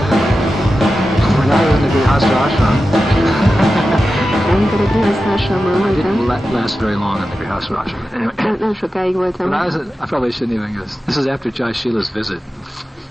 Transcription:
Already playing: G1 G2 D3
0.12 E2 E3, snare, open hi-hat
0.16 B3 E4
0.30 kick
0.38 snare
0.47 G1 G2 D3 G3, open hi-hat
0.65 G1 G2 D3, kick
0.81 B1 B2 F#3 B3, snare, open hi-hat
1.17 G1 G2 D3 G3, kick, open hi-hat
1.35 G1 G2 D3
1.52 A1 A2 E3 A3, snare, open hi-hat
1.71 muted picked electric bass stroke, muted distorted electric guitar stroke, kick
1.88 F2 F3 C4 F4, open hi-hat
2.06 G1 G2 D3, kick
2.22 G1 G2 D3 G3, snare, open hi-hat
2.58 D2 D3 A3 D4, kick, open hi-hat
2.76 G1 G2 D3
2.93 E2 E3 B3 E4, snare, open hi-hat
3.11 kick
3.28 D2 D3 A3 D4, open hi-hat
3.46 G1 G2 D3 G3, kick
3.62 D2 D3 A3 D4, snare, open hi-hat
3.96 G1 G2 D3, kick, crash
4.01 G3
4.12 G3 A#4
4.16 G1 D3 B4
4.33 F1 G2 D3, snare, open hi-hat
4.37 G3
4.49 G1 G2 D3 G3 D5, kick
4.60 snare
4.68 G1 G2 D3 B4, open hi-hat
4.72 G3
4.86 G2 D3 G3 A4, kick
5.03 G2 D3 G4, snare, open hi-hat
5.08 G3
5.21 G1 G3 A4
5.25 D3
5.38 C2 C3 G3 C4 G4, kick, open hi-hat
5.55 C2 C4 D4 G4
5.60 G3
5.74 A1 C3 G3, snare, open hi-hat
5.78 C4
5.92 C2 G3 C4, kick
5.96 C3
6.09 C2 C3 G3, open hi-hat
6.14 C4
6.27 C3 G3 C4, kick
6.44 C3 G3 C4, snare, open hi-hat
6.61 C2 G3 C4
6.79 D#2 D#3 A#3 D#4, kick, open hi-hat
6.95 D#2 D#4 B4
7.00 A#3 C5
7.14 C2 D#3, snare, open hi-hat
7.19 A#3 D#4
7.32 D#2 D#3 A#3 D#4 D5, kick
7.50 D#2 D#3 A#3 D#4 C5, open hi-hat
7.68 A#3 D#4 A4, kick
7.73 D#3
7.85 E2 D#3 A#3, snare, open hi-hat
7.89 D#4 G4
8.03 F1 C3 F3 A4, kick
8.09 F2
8.21 F1 F2 C3 G4, open hi-hat
8.26 F3
8.38 F1 F3 C4 F4
8.44 C3
8.56 D2 F2 C3, snare, open hi-hat
8.61 F3
8.74 F1 C3 F3, kick
8.78 F2
8.91 F1 F2 C3, snare
8.96 F3
9.10 F2 C3 F3
9.26 F2, mid tom
9.31 C3 F3
9.45 F1 F3, floor tom
9.49 C3

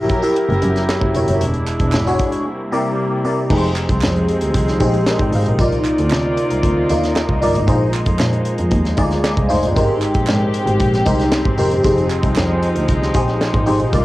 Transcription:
Already playing: F#3 E4 G4 A#4 C#5 E5
0.09 kick, closed hi-hat
0.22 E4 G4 A#4 E5, closed hi-hat
0.36 closed hi-hat
0.49 F#1, closed hi-hat
0.62 F#2, closed hi-hat
0.76 snare, closed hi-hat
0.89 snare, clap
1.01 F#1, kick
1.15 E1 E4 G4 A#4 C#5, closed hi-hat
1.27 F#1, closed hi-hat
1.41 E1 G#3 D4, closed hi-hat
1.54 closed hi-hat
1.67 clap, closed hi-hat
1.80 E1, kick, closed hi-hat
1.92 G#1, snare, clap
2.06 D4 F#4 G#4 C#5, closed hi-hat
2.19 kick, closed hi-hat
2.32 closed hi-hat
2.45 C3 G3 A#3
2.72 C3 E4 G4 A#4 D5
3.24 C3 E4 G4 A#4 D5
3.50 F1 F3 G#3 C4 D#4 G4 G#4 B4, kick, crash
3.57 C5
3.63 closed hi-hat
3.76 clap, closed hi-hat
3.89 C2, kick, closed hi-hat
4.01 F2, snare, clap
4.16 closed hi-hat
4.28 closed hi-hat
4.41 D2, closed hi-hat
4.54 C2, kick, closed hi-hat
4.68 snare, closed hi-hat
4.80 A#1 D#4 G4 G#4 C5, kick, closed hi-hat
4.94 closed hi-hat
5.06 A#4 D#5, snare, clap
5.19 G#1 D5 G5, kick, closed hi-hat
5.32 G#1 C5 F5, open hi-hat
5.46 A#1 A#4 D#5, closed hi-hat
5.58 C2 C3 A#3 D#4 F4 A#4 D5, kick, closed hi-hat
5.72 closed hi-hat
5.84 clap, closed hi-hat
5.98 D2, closed hi-hat
6.10 C3, snare, clap
6.37 closed hi-hat
6.50 C2, closed hi-hat
6.63 D2, kick, closed hi-hat
6.89 D#2 D#4 F4 A#4 D5, closed hi-hat
7.04 snare, closed hi-hat
7.16 snare, clap
7.29 C2, kick
7.42 G1 D#4 F4 A#4 D5, open hi-hat
7.55 G#1, closed hi-hat
7.67 A#1 G#3 D#4 F4 G#4 C5, kick, closed hi-hat
7.93 clap, closed hi-hat
8.06 F2, kick, closed hi-hat
8.19 A#2, snare, clap
8.33 closed hi-hat
8.45 closed hi-hat
8.58 F2, closed hi-hat
8.71 D#2, kick, closed hi-hat
8.85 snare, closed hi-hat
8.97 D2 D#4 F4 G#4 D5, kick, closed hi-hat
9.11 snare, closed hi-hat
9.24 snare, clap
9.37 C2, kick, closed hi-hat
9.49 F1 D#4 F4 G#4 C5, open hi-hat
9.63 G1, closed hi-hat
9.76 G#1 C4 D#4 G4 A#4 C5, kick, closed hi-hat
10.02 clap, closed hi-hat
10.14 A#1, kick, closed hi-hat
10.27 G#2, snare, clap
10.54 closed hi-hat
10.66 G#1, closed hi-hat
10.80 A#1, kick, closed hi-hat
10.94 snare, closed hi-hat
11.05 C2 D#4 G4 A#4 C5, kick, closed hi-hat
11.20 snare, closed hi-hat
11.32 snare, clap
11.45 G#1, kick
11.58 F1 D#4 G4 A#4 C5, open hi-hat
11.71 G1, closed hi-hat
11.83 F1 F3 G#3 D#4 G4 G#4 C5, kick, closed hi-hat
11.98 closed hi-hat
12.10 clap, closed hi-hat
12.23 C2, kick, closed hi-hat
12.36 F2, snare, clap
12.63 closed hi-hat
12.76 D2, closed hi-hat
12.88 C2, kick, closed hi-hat
13.02 snare
13.14 A#1 D#4 G4 G#4 C5, kick, closed hi-hat
13.28 snare, closed hi-hat
13.41 snare, clap
13.53 G#1, kick, closed hi-hat
13.66 G#1 D#4 G4 G#4 C5, open hi-hat
13.80 A#1, closed hi-hat
13.92 C2 C3 A#3 D#4 F4 A#4 D5, kick, closed hi-hat

